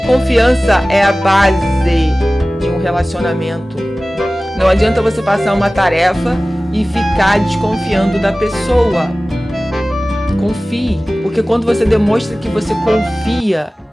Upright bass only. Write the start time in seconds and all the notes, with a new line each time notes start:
0.03 C2
0.81 G2
1.02 G2
1.40 C2
1.61 C2
2.40 E2
2.60 B1
2.99 E2
3.18 A1
3.97 E2
4.17 E2
4.57 C2
4.76 D#2
5.55 A#1
5.75 A#1
6.13 A1
6.32 D2
7.12 A1
7.32 A1
7.72 A1
7.91 G1
8.70 D2
8.90 D2
9.29 B1
9.49 C2
10.28 G2
10.48 G2
10.87 D#2
11.06 E2
11.85 D#2
12.06 A#1
12.44 D#2
12.65 D2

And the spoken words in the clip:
Confiança é a base de um relacionamento. Não adianta você passar uma tarefa e ficar desconfiando da pessoa. Confie, porque quando você demonstra que você confia